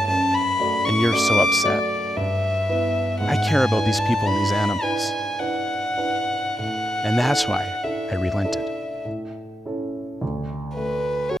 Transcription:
Already playing: grand piano G2 A3 E4 C#5
0.08 grand piano F#2, violin A5
0.34 violin B5
0.60 grand piano A3 F#4 D5
0.85 violin C#6
1.12 grand piano A3 F#4 D5, violin D6
1.64 grand piano A3 F#4 D5, violin D5
2.17 grand piano G2, violin E5
2.69 grand piano B3 E4 B4
3.20 grand piano G#2, violin F#5
3.47 violin G#5
3.73 grand piano D4 E4 B4
3.98 violin A5
4.26 grand piano D4 E4 B4, violin B5
4.82 grand piano D4 E4 B4, violin G#5
5.40 grand piano D4 E4 B4, violin F#5
5.98 grand piano D4 E4 B4
6.59 grand piano A2, violin F#5
7.22 grand piano D4 E4 A4
7.83 grand piano D4 E4 A4, violin E5
8.45 grand piano D4 E4 A4
9.05 grand piano A2
9.66 grand piano C#4 E4 A4
10.21 grand piano D2
10.74 grand piano A3, violin B4
11.29 grand piano F#4 A4, violin C#5

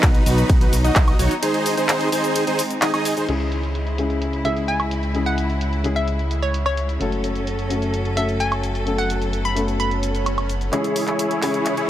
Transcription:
Already playing: string section F#3 B3 D#4, supersaw synth D#4 F#4 B4
0.03 analog synth bass B1, kick, clap, closed hi-hat, ride, cabasa
0.15 closed hi-hat
0.26 analog synth bass B1, supersaw synth D#4 F#4 B4, open hi-hat, cabasa
0.38 closed hi-hat, cabasa
0.50 analog synth bass B1, kick, closed hi-hat, ride, cabasa
0.61 supersaw synth D#4 F#4 B4, closed hi-hat
0.73 analog synth bass B1, open hi-hat, cabasa
0.84 supersaw synth D#4 F#4 D#5, closed hi-hat, cabasa
0.96 analog synth bass B1, kick, clap, closed hi-hat, ride, cabasa, high woodblock
1.08 closed hi-hat, high woodblock
1.19 analog synth bass B1, supersaw synth D#4 F#4 C#5, open hi-hat, cabasa
1.31 closed hi-hat, cabasa
1.42 string section G#3 C4, supersaw synth D#4 G#4 C5, closed hi-hat, ride, cabasa
1.54 closed hi-hat
1.66 open hi-hat, cabasa
1.77 supersaw synth D#4 G#4 C5, closed hi-hat, cabasa
1.89 clap, closed hi-hat, ride, cabasa
2.01 closed hi-hat
2.12 supersaw synth D#4 G#4 C5, open hi-hat, cabasa
2.24 closed hi-hat, cabasa
2.36 closed hi-hat, ride, cabasa
2.47 supersaw synth D#4 G#4 C5, closed hi-hat
2.59 open hi-hat, cabasa
2.70 closed hi-hat, cabasa
2.82 supersaw synth D#4 G#4 D#5, clap, closed hi-hat, ride, cabasa, high woodblock
2.94 supersaw synth D#4 G#4 D#5, closed hi-hat, high woodblock
3.05 open hi-hat, cabasa
3.17 supersaw synth D#4 G#4 C5, closed hi-hat, cabasa
3.27 analog synth bass C#2, grand piano C#3 G#3 C#4 E4 G#4, string section C#3 G#3 E4, closed hi-hat, crash, cabasa
3.40 closed hi-hat
3.52 closed hi-hat, cabasa
3.63 closed hi-hat, cabasa
3.75 closed hi-hat, cabasa
3.87 closed hi-hat
3.98 grand piano C#3 G#3 C#4 E4 G#4, closed hi-hat, cabasa
4.10 closed hi-hat, cabasa
4.22 closed hi-hat, cabasa
4.33 closed hi-hat
4.44 grand piano C#3 G#3 C#4 E4 G#4, synth pluck E5, closed hi-hat, cabasa
4.57 closed hi-hat, cabasa
4.68 synth pluck G#5, closed hi-hat, cabasa
4.80 closed hi-hat, high woodblock
4.91 closed hi-hat, cabasa
5.03 closed hi-hat, cabasa
5.14 grand piano C#3 G#3 C#4 E4 G#4, closed hi-hat, cabasa
5.26 synth pluck F#5, closed hi-hat
5.38 closed hi-hat, cabasa
5.50 closed hi-hat, cabasa
5.61 closed hi-hat, cabasa
5.73 closed hi-hat
5.83 grand piano C#3 G#3 C#4 E4 G#4, closed hi-hat, cabasa
5.96 synth pluck E5, closed hi-hat, cabasa
6.08 closed hi-hat, cabasa
6.19 closed hi-hat
6.31 closed hi-hat, cabasa
6.43 synth pluck C#5, closed hi-hat, cabasa
6.54 closed hi-hat, cabasa
6.66 synth pluck C#5, closed hi-hat, high woodblock
6.77 closed hi-hat, cabasa
6.89 closed hi-hat, cabasa
6.99 analog synth bass F#1, string section F#3 C#4 A4, grand piano A3 C#4 F#4 A4, closed hi-hat, cabasa
7.12 closed hi-hat
7.24 closed hi-hat, cabasa
7.36 closed hi-hat, cabasa
7.47 closed hi-hat, cabasa
7.59 closed hi-hat
7.70 grand piano A3 C#4 F#4 A4, closed hi-hat, cabasa
7.82 closed hi-hat, cabasa
7.94 closed hi-hat, cabasa
8.05 closed hi-hat
8.16 grand piano A3 C#4 F#4 A4, synth pluck E5, closed hi-hat, cabasa
8.29 closed hi-hat, cabasa
8.40 synth pluck G#5, closed hi-hat, cabasa
8.52 closed hi-hat, high woodblock
8.63 closed hi-hat, cabasa
8.75 closed hi-hat, cabasa
8.85 grand piano A3 C#4 F#4 A4, string section B3, closed hi-hat, cabasa
8.98 synth pluck F#5, closed hi-hat
9.10 closed hi-hat, cabasa
9.22 closed hi-hat, cabasa
9.33 closed hi-hat, cabasa
9.45 synth pluck B5, closed hi-hat
9.55 grand piano A3 C#4 F#4 A4, closed hi-hat, cabasa
9.68 closed hi-hat, cabasa
9.80 synth pluck B5, closed hi-hat, swell, cabasa
9.91 closed hi-hat
10.03 closed hi-hat, cabasa
10.15 closed hi-hat, cabasa
10.26 closed hi-hat, cabasa, high woodblock
10.38 closed hi-hat, high woodblock
10.49 closed hi-hat, cabasa
10.61 closed hi-hat, cabasa
10.72 grand piano C#3 G#3 C#4 E4 G#4, string section C#3 G#3 E4, supersaw synth E4 G#4 C#5, clap, closed hi-hat, riser
10.84 closed hi-hat
10.96 open hi-hat
11.08 supersaw synth E4 G#4 C#5, clap, closed hi-hat
11.19 closed hi-hat
11.31 closed hi-hat
11.42 grand piano C#3 G#3 C#4 E4 G#4, supersaw synth E4 G#4 C#5, clap, open hi-hat
11.54 closed hi-hat
11.66 clap, closed hi-hat
11.77 supersaw synth E4 G#4 C#5, closed hi-hat

